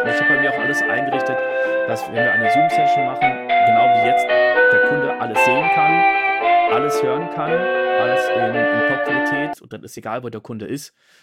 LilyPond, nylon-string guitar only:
\new Staff \with { instrumentName = "Nylon-string guitar" } { \time 2/4 \key d \dorian \tempo 4 = 113 d4 <a d' f'>4 | c4 <g c' e'>4 | d4 <a d' f'>4 | b,4 <b dis' fis'>4 |
fis,4 <b dis' fis'>4 | c4 <c' e' g'>4 | d4 <d' f' a'>4 | b,4 <dis' fis' dis''>4 |
d4 <d' f' a'>4 | }